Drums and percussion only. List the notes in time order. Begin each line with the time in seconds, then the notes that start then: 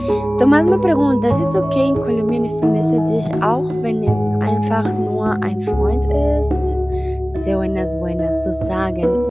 0.09 kendang high
0.24 kendang slap
0.68 kendang high
0.84 kendang slap
1.00 kendang high
1.31 kendang low
1.96 kendang low
2.29 kendang high
2.63 kendang high
2.81 kendang slap
3.17 kendang slap
3.33 kendang high
3.51 kendang slap
3.70 kendang high
3.88 kendang slap
4.07 kendang low
4.27 kendang slap
4.67 kendang slap
4.85 kendang high
5.06 kendang slap
5.26 kendang high, kendang low
5.47 kendang slap
5.67 kendang high
5.88 kendang slap
6.30 kendang slap
6.51 kendang slap, kendang high
6.71 kendang slap
6.92 kendang low
7.35 kendang low
8.61 kendang high, kendang low
9.04 kendang high
9.25 kendang slap